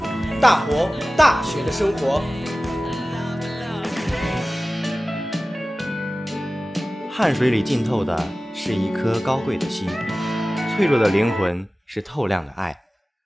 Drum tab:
CC |------------------|------------------|------------------|x-----------------|
HH |x-----x-----x-----|x-----x-----x-----|x-----x-----------|------x-----x-----|
SD |------------r-----|------------r-----|------------o-o-o-|------------o-----|
FT |------------------|------------------|------------------|------------------|
BD |o-----------------|o-----------------|o-----------------|o-----------------|

CC |------------------|------------------|------------------|x-----------------|
HH |x-----x-----x-----|x-----x-----x-----|x-----x-----x-----|------x-----x-----|
SD |------------o-----|------------o-----|------------o--o--|------------o-----|
FT |------------------|------------------|-----------------o|------------------|
BD |o-----------------|o-----------------|o-----------------|o-----------------|